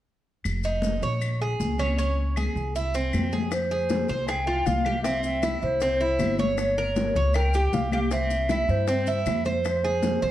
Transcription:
0.44 upright bass F1, high conga, claves, maracas
0.63 cuban tres D#4, high conga, maracas
0.82 high conga, maracas
1.02 upright bass A#1, cuban tres C#5, high conga, maracas
1.21 high conga, claves, maracas
1.41 cuban tres G#4, high conga
1.60 upright bass C#2, high conga, maracas
1.78 cuban tres C#4, high conga, claves, maracas
1.98 cuban tres C#4, high conga, maracas
2.18 high conga
2.36 cuban tres G#4, high conga, claves, maracas
2.55 upright bass C2, maracas
2.75 cuban tres E4, high conga, maracas
2.94 cuban tres C4, high conga, maracas
3.13 upright bass F2, high conga, claves, maracas
3.32 cuban tres G#4, high conga, maracas
3.52 recorder C5, high bongo, high conga, claves, maracas
3.71 cuban tres G#4, high bongo, high conga
3.89 high bongo, high conga, maracas
4.08 upright bass C2, cuban tres C5, high conga, maracas
4.28 cuban tres G#4, recorder G5, high bongo, high conga, claves, maracas
4.47 cuban tres F4, high bongo, high conga
4.66 upright bass C2, recorder F5, high bongo, low bongo, high conga, maracas
4.85 cuban tres G4, high bongo, high conga, claves, maracas
5.03 cuban tres C4, recorder E5, high bongo, high conga, maracas
5.24 recorder E5, high bongo, high conga, maracas
5.43 cuban tres E4, high bongo, high conga, claves, maracas
5.62 upright bass C2, recorder C5, maracas
5.80 cuban tres C4, high bongo, high conga, maracas
6.00 cuban tres E4, high bongo, high conga
6.19 upright bass G1, high bongo, low bongo, high conga, claves, maracas
6.39 cuban tres C#5, high bongo, high conga, maracas
6.58 recorder C#5, high bongo, high conga, claves, maracas
6.78 cuban tres A#4, high bongo, high conga
6.96 high bongo, high conga, maracas
7.15 upright bass C#2, cuban tres C#5, high conga, maracas
7.34 cuban tres A#4, recorder G5, high bongo, high conga, claves, maracas
7.54 cuban tres G4, high bongo, high conga, maracas
7.73 upright bass C2, recorder F5, high bongo, low bongo, high conga, maracas
7.92 cuban tres G4, recorder F5, high bongo, high conga, claves, maracas
8.11 cuban tres C4, recorder E5, high bongo, high conga, maracas
8.30 high bongo, high conga, maracas
8.49 cuban tres E4, high bongo, high conga, claves, maracas
8.69 upright bass G2, recorder C5, maracas
8.87 cuban tres C4, high bongo, high conga, maracas
9.06 cuban tres E4, high bongo, high conga, maracas
9.26 upright bass F2, high bongo, low bongo, high conga, claves, maracas
9.45 cuban tres C5, high bongo, high conga, maracas
9.64 recorder C5, high bongo, high conga, claves, maracas
9.84 cuban tres G#4, high bongo, high conga
10.03 high bongo, high conga, maracas
10.22 upright bass C2, cuban tres C5, high conga, maracas

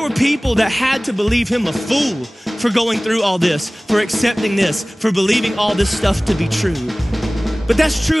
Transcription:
0.08 snare, closed hi-hat
0.22 snare
0.32 closed hi-hat
0.45 kick
0.56 snare, closed hi-hat
0.80 closed hi-hat
0.93 snare
1.04 closed hi-hat
1.16 closed hi-hat
1.27 kick, closed hi-hat
1.52 closed hi-hat
1.64 snare
1.75 snare, closed hi-hat
1.88 snare
1.99 snare, closed hi-hat
2.24 closed hi-hat
2.46 snare, closed hi-hat
2.71 closed hi-hat
2.94 snare, closed hi-hat
3.18 closed hi-hat
3.42 snare, closed hi-hat
3.66 closed hi-hat
3.79 closed hi-hat
3.89 snare, closed hi-hat
4.13 snare, closed hi-hat
4.37 snare, closed hi-hat
4.60 snare, closed hi-hat
5.32 snare
5.44 snare
5.68 snare
5.80 kick, closed hi-hat, crash
5.93 snare
6.04 detuned saw bass A1, kick, closed hi-hat
6.17 kick
6.28 snare, closed hi-hat
6.41 detuned saw bass A2
6.51 snare, closed hi-hat
6.64 detuned saw bass A1
6.75 closed hi-hat
6.88 snare
6.99 detuned saw bass A1, kick, closed hi-hat
7.13 snare
7.22 detuned saw bass A1, snare, closed hi-hat
7.35 snare
7.46 snare, closed hi-hat
7.60 detuned saw bass A1
7.71 snare, closed hi-hat
7.83 snare
7.94 detuned saw bass A1, closed hi-hat
8.08 kick

